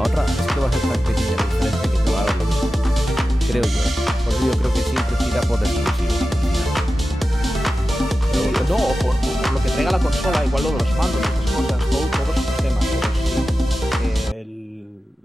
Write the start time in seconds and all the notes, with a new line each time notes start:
Already playing: C3
0.05 F3 A3 F4 A4 F5, kick, closed hi-hat
0.16 F2 A4, closed hi-hat
0.27 F2 C3, open hi-hat, high conga
0.39 F2 F3 F4 D5, closed hi-hat
0.50 C3, kick, clap, closed hi-hat
0.61 F1 A4, closed hi-hat
0.72 F2 A4 C5, open hi-hat
0.83 F2 A4, closed hi-hat, high conga
0.95 C3, kick, closed hi-hat
1.06 F2 F3 A4 C5, clap, closed hi-hat
1.17 F2 C3, open hi-hat, high conga
1.28 F2 A4, closed hi-hat
1.39 A4 F5, kick, clap, closed hi-hat
1.51 F2 A4, closed hi-hat
1.62 G2 C3, open hi-hat, high conga
1.73 F2 F3 C5 E5, closed hi-hat
1.84 C3 G3 E4 G4, kick, closed hi-hat
1.95 A1 E4, closed hi-hat
2.06 A1 E4 A4 D5, open hi-hat, high conga
2.18 A1 E4, closed hi-hat
2.29 C3, kick, clap, closed hi-hat
2.40 A2 E3 A4 D5, closed hi-hat
2.51 A1 C3, open hi-hat
2.63 A1 E4, closed hi-hat, high conga
2.74 E4 A4 D5, kick, closed hi-hat
2.85 A1 E4, clap, closed hi-hat, high conga
2.96 A1 C3, open hi-hat
3.07 A1 C3 G4 A#4, closed hi-hat
3.18 C4, kick, clap, closed hi-hat
3.30 A1 C4, closed hi-hat, high conga
3.41 A1 E4, open hi-hat
3.52 A1 A3, closed hi-hat
3.63 D3 F3 A3 F4 A4 D5 F5, kick, closed hi-hat, ride, crash
3.75 D2, closed hi-hat
3.86 D2, open hi-hat, high conga
3.97 D2 F4 D5, closed hi-hat
4.08 kick, clap, closed hi-hat, ride
4.19 D1, closed hi-hat
4.31 D2 A4 C5, open hi-hat
4.42 D2, closed hi-hat, high conga
4.53 kick, closed hi-hat, ride
4.64 D2 A4 C5, clap, closed hi-hat
4.75 D2, open hi-hat, high conga
4.86 D2, closed hi-hat
4.98 D5 F5, kick, clap, closed hi-hat, ride
5.09 D2, closed hi-hat
5.20 D2, open hi-hat, high conga
5.31 D2 D5 F5, closed hi-hat
5.42 E4, kick, closed hi-hat, ride
5.54 D2, closed hi-hat
5.65 D2 F4 D5, open hi-hat, high conga
5.76 D2, closed hi-hat
5.87 kick, clap, closed hi-hat, ride
5.98 D1 F4 D5, closed hi-hat
6.10 D2, open hi-hat
6.21 D2, closed hi-hat, high conga
6.32 F4 D5, kick, closed hi-hat, ride
6.43 D2, closed hi-hat, high conga
6.54 D2, open hi-hat
6.66 D2 A4 C5, closed hi-hat
6.77 kick, clap, closed hi-hat, ride
6.88 D2, closed hi-hat, high conga
6.99 D2, open hi-hat
7.10 D2, closed hi-hat
7.22 G3 A#3 G4 A#4 G5, kick, closed hi-hat, ride
7.33 G1, closed hi-hat
7.44 G1, open hi-hat, high conga
7.55 G1 G4 E5, closed hi-hat
7.66 kick, clap, closed hi-hat, ride
7.77 G2, closed hi-hat
7.89 G1 A#4 D5, open hi-hat
8.00 G1, closed hi-hat, high conga
8.11 kick, closed hi-hat, ride
8.22 G1 A#4 D5, clap, closed hi-hat
8.33 G1, open hi-hat, high conga
8.45 G1, closed hi-hat
8.56 A#4 G5, kick, clap, closed hi-hat, ride
8.67 G1, closed hi-hat
8.78 G1, open hi-hat, high conga
8.89 G1 A#4 G5, closed hi-hat
9.01 kick, closed hi-hat, ride
9.12 G1, closed hi-hat
9.23 G1 G4 E5, open hi-hat, high conga
9.34 G1, closed hi-hat
9.45 kick, clap, closed hi-hat, ride
9.56 G2 G4 E5, closed hi-hat
9.68 G1, open hi-hat
9.79 G1, closed hi-hat, high conga
9.90 D5 F5, kick, closed hi-hat, ride
10.01 G1, closed hi-hat, high conga
10.12 G1, open hi-hat
10.24 G1 F5 A5, closed hi-hat
10.35 kick, clap, closed hi-hat, ride
10.46 G1, closed hi-hat, high conga
10.57 G1, open hi-hat
10.68 G1, closed hi-hat
10.80 C3 E3 E4 C5 E5, kick, closed hi-hat, ride
10.91 C2, closed hi-hat
11.02 C2, open hi-hat, high conga
11.13 C2 E4 C5, closed hi-hat
11.24 kick, clap, closed hi-hat, ride
11.36 G1, closed hi-hat
11.47 C2 G4 A#4, open hi-hat
11.58 C2, closed hi-hat, high conga
11.69 kick, closed hi-hat, ride
11.80 C2 G4 A#4, clap, closed hi-hat
11.92 C2, open hi-hat, high conga
12.03 C2, closed hi-hat
12.14 C5 E5, kick, clap, closed hi-hat, ride
12.25 C2, closed hi-hat
12.36 C2, open hi-hat, high conga
12.48 C2 C5 E5, closed hi-hat
12.59 kick, closed hi-hat, ride
12.70 C2, closed hi-hat
12.81 C2 E4 C5, open hi-hat, high conga
12.92 C2, closed hi-hat
13.04 kick, clap, closed hi-hat, ride
13.15 G1 E4 C5, closed hi-hat
13.26 C2, open hi-hat
13.37 C2, closed hi-hat, high conga
13.48 E4 C5, kick, closed hi-hat, ride
13.60 C2, closed hi-hat, high conga
13.71 C2, open hi-hat
13.82 C2 G4 A#4, closed hi-hat
13.93 kick, clap, closed hi-hat, ride
14.04 C2, closed hi-hat, high conga
14.16 C2, open hi-hat
14.27 C2, closed hi-hat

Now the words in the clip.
a otra, es que va a ser tan pequeña la diferencia que te va a dar lo mismo. Creo yo, ¿eh? Por eso yo creo que siempre tira por exclusivos al final. Pero Y- bueno, es- no, o eso. por, o por lo que traiga la consola, igual lo de los mandos y estas cosas, todo, todos estos temas, pero sí. El-